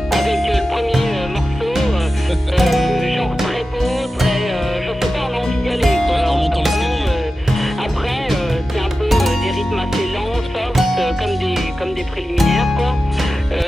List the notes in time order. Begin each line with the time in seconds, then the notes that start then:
Already playing: C#2 C#3 G#3 D#4 F4 G#4 D#5
0.12 G#3 D#4 F4 G#4 F5, snare, cajon slap, ride
0.53 D#4 F4 G#4, kick, cajon slap, ride
0.74 cajon slap
0.94 C#3 G#3 D#4 F4 G#4, cajon bass, ride
1.15 cajon slap
1.34 C#2, ride
1.75 C#2 G#3 D#4 F4 G#4, cajon slap, snare, ride
2.16 D#4 F4 G#4, cajon slap, ride
2.57 B1 B2 D#3 F#3 B3 D#4 B4 F#5, cajon bass, kick, cajon slap, ride
2.66 F5
2.72 F#5
2.98 cajon slap, ride
3.38 F#3 B3 D#4 B4, snare, cajon slap, ride
3.79 F#3 B3 D#4 B4, kick, cajon slap, ride
4.01 cajon slap
4.20 B2 D#3 F#3 B3 D#4 B4 D#5, cajon bass, ride
4.41 cajon slap
4.62 B1, ride
5.02 B1 F#3 B3 D#4 B4, cajon slap, snare, ride
5.42 F#3 B3 D#4 B4, cajon slap, ride
5.83 C#2 C#3 G#3 D#4 F4 G#4 F5, cajon bass, kick, cajon slap, ride
6.24 cajon slap, ride
6.65 G#3 D#4 F4 G#4 G#5, cajon slap, snare, ride
7.07 D#4 F4 G#4, kick, cajon bass, cajon slap, ride
7.28 cajon slap
7.47 C#3 G#3 D#4 F4 G#4, cajon bass, ride
7.68 cajon slap
7.88 C#2, cajon slap, ride
8.09 cajon bass
8.29 C#2 G#3 D#4 F4 G#4, cajon bass, snare, ride
8.50 cajon bass
8.70 F4 G#4, cajon slap, ride
8.74 D#4
8.91 cajon slap
9.11 F#2 F#3 A#3 C#4 F4 A#4 A#5, cajon bass, kick, cajon slap, ride
9.20 G#5
9.26 A#5
9.52 cajon slap, ride
9.93 A#3 C#4 F4 A#4, cajon slap, snare, ride
10.34 C#4 F4 A#4, kick, ride
10.55 cajon slap
10.75 F#3 A#3 C#4 A#4 F#5, cajon bass, ride
11.16 F#2, ride
11.56 D#2 A#3 C#4 A#4, cajon slap, snare, ride
11.97 C#4 A#4, cajon slap, ride
12.38 C#2 C#3 F3 G#3 C#4 D#4 G#4 G#5, cajon bass, kick, cajon slap, ride
12.79 ride
13.19 G#3 C#4 D#4 G#4, snare, cajon slap, ride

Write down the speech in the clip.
Avec le premier morceau, genre très beau, très, je sais pas, on a envie d'y aller quoi. Ouais, en montant l'escalier. Après, euh, c'est un peu euh, des rythmes assez lents, soft, euh, comme des comme des préliminaires, quoi.